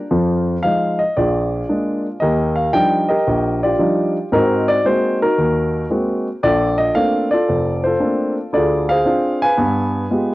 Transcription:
0.11 0.56 F2 medium
0.11 0.56 F3 medium
0.63 1.00 F3 soft
0.63 1.00 G#3 soft
0.63 1.00 D#4 medium
0.63 0.99 F5 medium
0.99 1.16 D#5 medium
1.17 1.62 A#1 medium
1.17 2.18 F4 medium
1.17 2.18 G#4 medium
1.17 2.00 D5 medium
1.69 2.05 G#3 soft
1.69 2.05 A#3 soft
1.69 2.05 D4 medium
2.20 2.67 D#2 medium
2.20 3.08 G4 medium
2.20 3.08 A#4 medium
2.20 2.56 D#5 medium
2.56 2.73 F5 medium
2.73 3.10 F3 soft
2.73 3.10 G3 soft
2.73 3.11 D4 soft
2.73 3.10 D#4 medium
2.73 3.09 G5 loud
3.08 3.62 G4 medium
3.08 4.10 A#4 medium
3.08 3.62 D#5 medium
3.27 3.72 A#1 medium
3.63 4.28 F4 medium
3.63 4.28 G4 medium
3.63 4.11 D5 medium
3.79 4.16 F3 medium
3.79 4.16 G3 soft
3.79 4.16 D4 soft
3.79 4.16 D#4 medium
4.32 4.77 G#2 medium
4.32 4.77 C4 medium
4.32 5.21 D#4 medium
4.32 4.84 F#4 medium
4.32 4.68 A#4 medium
4.68 4.85 D5 loud
4.84 5.21 G#3 soft
4.84 5.21 A#3 soft
4.84 5.22 C4 soft
4.84 5.21 F#4 medium
4.84 5.18 C5 medium
5.22 6.22 D#4 medium
5.22 5.90 F#4 soft
5.22 5.86 A#4 medium
5.38 5.83 D#2 medium
5.90 6.26 G#3 medium
5.90 6.27 A#3 soft
5.90 6.27 C4 soft
5.90 6.27 F#4 medium
6.43 6.88 A#1 medium
6.43 7.32 F4 medium
6.43 7.32 A4 medium
6.43 6.79 D5 medium
6.78 6.93 D#5 medium
6.95 7.32 A3 soft
6.95 7.32 A#3 soft
6.95 7.32 C4 soft
6.95 7.32 D4 medium
6.95 7.27 F5 loud
7.31 7.85 F4 medium
7.31 7.85 A4 medium
7.31 7.84 D5 medium
7.49 7.94 F1 medium
7.84 8.50 F4 medium
7.84 8.50 A4 medium
7.84 8.32 C5 medium
8.00 8.37 A3 soft
8.00 8.37 A#3 soft
8.00 8.37 C4 soft
8.00 8.37 D4 medium
8.53 8.98 D2 medium
8.53 8.98 D3 medium
8.53 9.04 F4 medium
8.53 8.89 G#4 medium
8.53 8.89 D5 medium
8.89 9.55 G#4 medium
8.89 9.55 C5 medium
8.89 9.42 F5 loud
9.05 9.42 C4 soft
9.05 9.43 D4 soft
9.05 9.42 F4 medium
9.42 10.34 B4 medium
9.42 10.34 F5 medium
9.42 10.34 G#5 loud
9.57 10.03 G2 medium
9.57 10.03 B3 medium
10.11 10.34 G#3 soft
10.11 10.34 B3 soft
10.11 10.34 F4 soft
10.11 10.34 G4 soft

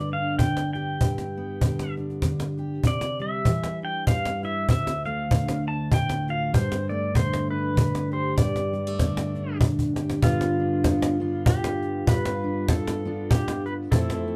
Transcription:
0.00 0.97 G2 medium
0.00 0.38 D3 soft
0.00 0.97 B3 soft
0.13 1.97 D4 soft
0.13 0.38 F5 medium
0.39 0.97 D3 medium
0.39 0.72 G5 medium
0.39 cajon bass medium
0.57 cajon slap medium
0.73 2.58 G4 medium
0.73 1.93 G5 medium
0.73 cajon slap soft
1.01 2.82 G2 medium
1.01 cajon bass medium
1.18 cajon slap soft
1.37 2.82 B3 soft
1.61 2.21 D3 medium
1.61 cajon bass medium
1.79 cajon slap medium
1.97 2.87 D4 soft
1.97 cajon slap soft
2.10 cajon slap soft
2.22 2.81 D3 soft
2.22 cajon bass medium
2.22 cajon slap soft
2.40 cajon slap medium
2.58 2.82 G4 soft
2.58 cajon slap soft
2.83 3.46 C3 medium
2.83 3.23 D5 medium
2.83 cajon bass medium
3.01 cajon slap medium
3.19 4.69 G3 soft
3.19 3.79 E5 medium
3.19 cajon slap soft
3.45 4.66 E3 soft
3.45 cajon bass medium
3.64 cajon slap medium
3.82 5.67 D4 soft
3.82 4.08 G5 medium
4.07 4.66 G2 soft
4.07 4.44 F5 medium
4.07 cajon bass medium
4.25 cajon slap medium
4.43 4.66 E4 medium
4.43 4.70 E5 medium
4.43 cajon slap soft
4.69 6.53 D2 medium
4.69 5.05 E5 medium
4.69 cajon bass medium
4.87 cajon slap medium
5.05 6.56 A3 soft
5.05 5.67 F5 medium
5.05 cajon slap soft
5.31 7.13 D3 medium
5.31 cajon bass medium
5.48 cajon slap medium
5.68 7.50 D4 soft
5.68 5.93 A5 medium
5.92 6.54 A2 soft
5.92 6.30 G5 medium
5.92 cajon bass medium
6.09 cajon slap medium
6.28 6.51 F4 medium
6.28 6.53 F5 medium
6.28 cajon slap soft
6.53 8.37 G2 medium
6.53 6.91 C5 medium
6.53 cajon bass medium
6.72 cajon slap medium
6.89 8.36 A3 medium
6.89 7.14 D5 medium
6.89 cajon slap soft
7.14 7.74 D3 medium
7.14 7.49 C5 medium
7.14 cajon bass medium
7.33 cajon slap medium
7.51 9.35 D4 medium
7.51 8.13 B4 medium
7.75 8.34 D3 medium
7.75 cajon bass medium
7.95 cajon slap medium
8.12 8.90 G4 medium
8.12 8.37 C5 medium
8.12 cajon slap soft
8.37 10.19 G2 medium
8.37 9.57 D5 medium
8.37 cajon bass medium
8.56 cajon slap medium
8.73 8.87 G3 medium
8.73 cajon slap soft
8.87 10.23 A3 soft
8.99 9.59 D3 medium
8.99 cajon bass medium
8.99 cajon slap soft
9.17 cajon slap medium
9.35 10.20 D4 medium
9.35 cajon slap soft
9.60 10.19 D3 medium
9.60 cajon bass medium
9.79 cajon bass soft
9.96 10.20 G4 medium
9.96 cajon slap medium
10.10 cajon slap medium
10.22 12.04 G2 medium
10.22 13.88 G2 medium
10.22 13.88 D3 medium
10.22 13.92 D3 medium
10.22 13.87 B3 medium
10.22 10.85 B3 medium
10.22 10.59 D4 medium
10.22 13.88 F4 medium
10.22 11.46 F4 medium
10.22 11.21 F4 medium
10.22 cajon bass medium
10.41 cajon slap medium
10.60 11.20 D4 medium
10.84 11.19 B3 medium
10.84 cajon bass medium
10.84 cajon slap soft
11.02 cajon slap medium
11.20 12.04 B3 medium
11.20 12.05 D4 medium
11.20 12.07 F4 medium
11.46 12.09 G4 medium
11.46 cajon bass medium
11.64 cajon slap medium
11.82 cajon slap soft
12.06 13.88 G2 medium
12.06 13.07 F4 medium
12.06 12.69 B4 loud
12.06 cajon bass medium
12.25 cajon slap medium
12.44 13.05 D4 medium
12.69 13.04 B3 medium
12.69 13.32 A4 loud
12.69 cajon bass medium
12.69 cajon slap soft
12.88 cajon slap medium
13.05 13.89 B3 medium
13.05 13.90 D4 medium
13.05 13.93 F4 medium
13.31 13.64 G4 loud
13.31 cajon bass medium
13.48 cajon slap medium
13.66 13.73 B4 medium
13.66 cajon slap soft
13.91 14.35 F2 medium
13.91 14.35 C3 medium
13.91 14.35 F3 medium
13.91 14.35 A3 medium
13.91 14.27 C4 medium
13.91 14.35 E4 medium
13.91 14.35 A4 loud
13.91 14.35 E5 medium
13.91 cajon bass medium
14.10 cajon slap medium
14.28 14.35 C4 medium

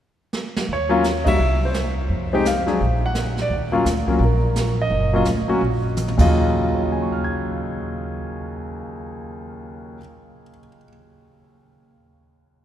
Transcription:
0.33 snare medium
0.56 snare medium
0.69 1.36 D#2 medium
0.69 brush sweep soft
0.73 1.25 C#5 medium
0.89 1.02 F#3 medium
0.89 1.02 A#3 medium
0.89 1.02 C#4 medium
0.89 1.02 F4 medium
1.04 snare medium
1.04 hi-hat pedal medium
1.24 1.38 G3 medium
1.24 1.38 A#3 soft
1.24 1.38 D4 medium
1.24 1.39 F#4 medium
1.24 1.26 D#5 medium
1.24 1.60 E5 medium
1.24 kick medium
1.24 ride medium
1.39 2.06 C2 medium
1.39 brush sweep soft
1.65 1.76 C5 medium
1.74 snare medium
1.74 hi-hat pedal soft
2.09 2.76 F2 medium
2.09 brush sweep soft
2.33 2.44 G#3 medium
2.33 2.44 C4 medium
2.33 2.45 D#4 medium
2.33 2.45 G4 medium
2.45 3.00 F5 medium
2.45 snare medium
2.45 hi-hat pedal medium
2.66 2.79 F#3 medium
2.66 2.79 G#3 medium
2.66 2.79 D4 medium
2.66 2.79 G#4 medium
2.66 snare soft
2.80 3.47 A#1 medium
2.80 brush sweep soft
3.06 3.37 F#5 medium
3.15 snare medium
3.15 hi-hat pedal medium
3.37 snare soft
3.42 3.52 D5 medium
3.50 3.83 D#2 medium
3.50 brush sweep soft
3.72 3.84 F#3 medium
3.72 3.84 A#3 medium
3.72 3.85 C#4 medium
3.72 3.85 F4 medium
3.85 4.18 D2 medium
3.85 snare medium
3.85 hi-hat pedal medium
4.08 4.19 F#3 medium
4.08 4.19 A#3 medium
4.08 4.20 C#4 medium
4.08 4.20 F4 medium
4.08 kick medium
4.19 4.87 A#1 medium
4.19 brush sweep soft
4.25 4.77 A#4 soft
4.56 snare medium
4.56 hi-hat pedal medium
4.82 5.13 D#5 medium
4.90 5.23 F#1 medium
4.90 brush sweep soft
5.13 5.25 F#3 medium
5.13 5.25 A#3 medium
5.13 5.26 C#4 medium
5.13 5.26 F4 medium
5.13 5.23 D#5 medium
5.25 5.59 D2 medium
5.25 snare medium
5.25 hi-hat pedal medium
5.48 5.60 F#3 medium
5.48 5.60 A#3 medium
5.48 5.61 C#4 medium
5.48 5.61 F#4 medium
5.61 6.16 A#1 medium
5.61 brush sweep soft
5.97 hi-hat pedal medium
5.97 mid tom soft
6.08 mid tom medium
6.18 9.97 D#2 medium
6.18 9.94 D#2 medium
6.18 9.98 C#3 medium
6.18 9.99 F#3 medium
6.18 10.01 F4 medium
6.18 9.97 D#5 medium
6.18 kick medium
6.18 crash medium
6.66 10.42 G#4 soft
6.75 10.50 C#5 soft
6.83 10.59 F5 soft
6.92 10.68 G#5 soft
7.02 10.77 C#6 soft
7.12 10.83 F6 soft
7.24 10.89 G#6 soft

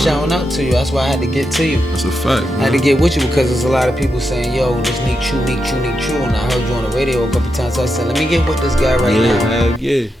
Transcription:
0.00 0.67 A1 loud
0.00 0.68 E3 medium
0.00 3.98 A3 medium
0.00 3.98 C4 medium
0.00 0.68 G4 medium
0.00 0.68 A4 medium
0.00 3.98 A4 medium
0.00 0.68 G5 medium
0.00 3.98 C6 medium
0.30 closed hi-hat medium
0.51 closed hi-hat medium
0.71 1.25 D2 loud
0.71 7.30 D3 medium
0.71 3.99 F4 medium
0.71 7.30 F4 medium
0.71 3.99 D5 medium
0.71 kick loud
0.71 closed hi-hat medium
1.13 closed hi-hat medium
1.23 1.51 F2 medium
1.49 1.74 D2 loud
1.54 clap loud
1.54 closed hi-hat medium
1.75 2.38 D2 loud
1.75 kick medium
1.95 closed hi-hat medium
2.16 closed hi-hat medium
2.37 2.96 F2 loud
2.37 closed hi-hat medium
2.78 closed hi-hat medium
2.99 3.98 D2 loud
2.99 kick loud
3.20 clap loud
3.20 closed hi-hat medium
3.61 closed hi-hat medium
3.82 closed hi-hat medium
4.02 4.76 G1 loud
4.02 7.30 G3 medium
4.02 7.30 A#3 medium
4.02 7.30 G4 medium
4.02 7.30 A#4 medium
4.02 7.30 F5 medium
4.02 7.30 A#5 medium
4.02 kick loud
4.02 closed hi-hat medium
4.44 closed hi-hat medium
4.75 4.92 A#1 loud
4.85 clap loud
4.85 closed hi-hat medium
4.90 5.05 G1 medium
5.06 6.26 G1 loud
5.06 kick medium
5.26 closed hi-hat medium
5.47 closed hi-hat medium
5.68 closed hi-hat medium
6.09 closed hi-hat medium
6.30 7.29 G1 loud
6.30 kick loud
6.51 clap loud
6.51 closed hi-hat medium
6.92 closed hi-hat medium
7.12 closed hi-hat medium
7.33 7.86 D2 loud
7.33 7.74 C4 medium
7.33 9.76 D4 medium
7.33 9.76 F4 medium
7.33 9.76 A4 medium
7.33 9.76 C5 medium
7.33 9.76 D5 medium
7.33 9.76 F5 medium
7.33 9.76 C6 medium
7.33 kick loud
7.33 closed hi-hat medium
7.54 8.57 D4 medium
7.75 7.95 C4 medium
7.75 closed hi-hat medium
7.85 8.12 F2 loud
7.96 8.15 C4 medium
8.11 8.36 D2 medium
8.16 8.98 C4 medium
8.16 clap loud
8.16 closed hi-hat medium
8.37 9.00 D2 loud
8.37 kick loud
8.47 cross-stick loud
8.57 9.18 D4 medium
8.57 closed hi-hat medium
8.78 9.76 F4 medium
8.78 closed hi-hat medium
8.99 9.58 F2 loud
8.99 9.39 C4 medium
8.99 closed hi-hat medium
9.20 9.76 D4 medium
9.30 cross-stick loud
9.40 9.60 C4 medium
9.40 closed hi-hat medium
9.61 9.76 D2 loud
9.61 9.76 C4 medium
9.61 kick loud

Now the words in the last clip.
shouting out to you. That's why I had to get to you. That's a fact, I had to get with you because there's a lot of people saying, "Yo, this Neek True, Neek True, Neek True," and I heard you on the radio a couple times. So I said, "Let me get with this guy right yeah, now, hell yeah.